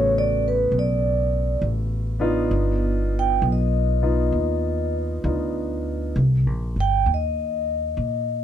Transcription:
Already playing: A1 C#3 A3 B3 F#4 C#5
0.18 D5
0.48 B4
0.72 B1
0.79 D5
1.61 A1
2.19 B3 D4 D#4 F4
2.51 G1
3.19 G5
3.42 B1
3.52 D#5
4.02 B3 D#4 F4
4.32 D#2
5.24 D2 B3 D4 D#4 F4
6.16 C2
6.46 A#1
6.76 G1
6.80 G5
7.06 D#2
7.14 D#5
7.97 A#2

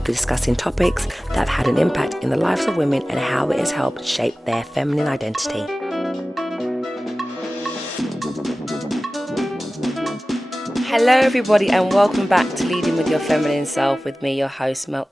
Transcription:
0.15 closed hi-hat
0.36 closed hi-hat
0.50 snare
0.60 closed hi-hat
0.83 closed hi-hat, high woodblock
1.06 closed hi-hat
1.19 snare
1.29 B3 E4 B4 E5, closed hi-hat
1.53 closed hi-hat
1.65 closed hi-hat, high woodblock
1.76 D4, closed hi-hat
1.89 D4
1.98 G4, closed hi-hat
2.12 G4
2.21 closed hi-hat
2.35 closed hi-hat
2.45 closed hi-hat
2.58 E4
2.68 closed hi-hat, high woodblock
2.81 closed hi-hat
2.91 closed hi-hat
3.14 B3 E4 B4 E5, closed hi-hat
3.27 snare
3.37 closed hi-hat
3.50 D4
3.60 open hi-hat
3.84 closed hi-hat
4.06 closed hi-hat
4.19 snare
4.29 closed hi-hat
4.52 closed hi-hat, high woodblock
4.75 closed hi-hat
4.89 snare
4.99 B3 E4 B4 E5, closed hi-hat
5.21 closed hi-hat
5.34 closed hi-hat, high woodblock
5.45 D4, closed hi-hat
5.58 D4
5.67 G4, closed hi-hat
5.81 G4
5.91 E4, closed hi-hat
6.04 E4, closed hi-hat
6.14 closed hi-hat
6.37 E4, closed hi-hat, high woodblock
6.50 E4, closed hi-hat
6.60 closed hi-hat
6.83 B3 E4 B4 E5, closed hi-hat
6.96 snare
7.06 snare, closed hi-hat, reverse cymbal
7.19 snare, high woodblock
7.29 closed hi-hat
7.43 snare, closed hi-hat
7.53 snare
7.65 closed hi-hat, high woodblock
7.76 snare, closed hi-hat
7.89 snare
7.99 E1, snare, closed hi-hat, riser, shaker
8.12 closed hi-hat
8.22 D2, open hi-hat, high woodblock, shaker
8.35 shaker
8.45 snare, closed hi-hat, shaker
8.68 D2 B3 E4 B4 E5, open hi-hat, shaker
8.81 closed hi-hat, shaker
8.91 snare, closed hi-hat, shaker
9.04 high woodblock
9.14 D4, open hi-hat, shaker
9.27 E1 D4, shaker
9.37 G4, snare, closed hi-hat, shaker
9.50 E1 G4
9.60 open hi-hat, shaker
9.73 D2, shaker
9.83 snare, closed hi-hat, shaker
9.96 E4, closed hi-hat
10.06 open hi-hat, high woodblock, shaker
10.19 shaker
10.29 snare, closed hi-hat, shaker
10.52 B3 E4 B4 E5, open hi-hat, shaker
10.65 E1, closed hi-hat, shaker
10.76 snare, closed hi-hat, shaker
10.89 D4
10.99 open hi-hat, shaker
11.12 shaker
11.22 snare, closed hi-hat, shaker
11.45 E1, open hi-hat, shaker
11.58 shaker
11.68 E1, snare, closed hi-hat, shaker
11.81 closed hi-hat
11.91 D2, snare, open hi-hat, high woodblock, shaker
12.04 shaker
12.14 snare, closed hi-hat, shaker
12.37 D2 B3 E4 B4 E5, snare, open hi-hat, shaker
12.50 closed hi-hat, shaker
12.60 snare, closed hi-hat, shaker
12.73 high woodblock
12.83 D4, snare, open hi-hat, shaker
12.96 E1 D4, shaker
13.06 G4, snare, closed hi-hat, shaker
13.19 E1 G4
13.29 E4, snare, open hi-hat, shaker
13.42 D2 E4, shaker
13.76 E4
13.89 E4

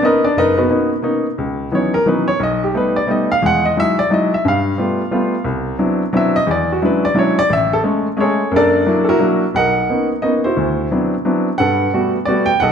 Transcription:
0.02 A#3 B3 C#4 D#4 A#4 B4 D#5
0.24 D4 D5
0.37 F#1 D#4 A#4 B4 D#5
0.58 B3 D#4 F#4 B4
0.69 A#3 B3 C#4 D#4
1.02 A#3 B3 C#4 D#4
1.38 C#2
1.71 E3 F#3 B3 C#4 D#4 C#5
1.94 A#4
2.06 E3 F#3 B3 C#4 D#4 B4
2.28 C#5
2.40 B1 D#5
2.64 G4
2.74 G3 A3 B3 D#4 B4
2.96 D5
3.07 G3 A3 B3 D#4 D#5
3.32 F5
3.42 E2 G#3 F#5
3.65 D#5
3.77 F#3 G#3 D#4 E4 E5
3.99 D5
4.10 F#3 G#3 D#4 E4 D#5
4.34 E5
4.45 G2 F5
4.78 G3 A3 B3 F4
5.11 G3 A3 B3 F4
5.44 C2
5.78 F#3 B3 C4 D4 E4
6.13 F#3 B3 C4 D4 E4
6.17 E5
6.36 D#5
6.47 E2
6.51 D5
6.72 F#4
6.82 F#3 G#3 C#4 D4 E4 B4
7.05 D5
7.14 F#3 G#3 C#4 D4 E4
7.19 C#5
7.39 D5
7.50 A1 E5
7.73 A4
7.84 G#3 A3 C#4
8.17 G#3 A3 C#4 C#5
8.21 G#4 A4
8.51 F#2 A#3
8.56 D4 A4 A#4 D5
8.86 F#3 A#3 D4 E4
9.05 A4
9.09 A#3 E4 F#4 A#4
9.19 F#3 A#3 D4 E4
9.54 B1 A#4 D#5 F#5
9.89 A#3 B3 C#4 D#4
10.22 A#3 B3 C#4 D#4 D#5
10.44 E4 F#4 C5
10.57 D2
10.91 F#3 B3 C4 D4 E4
11.25 F#3 B3 C4 D4 E4
11.58 G2 A4 B4 F#5
11.94 G3 A3 B3 F#4
12.25 G3 A3 B3 F#4 D5
12.46 G5
12.60 B1 A4 D#5 F#5

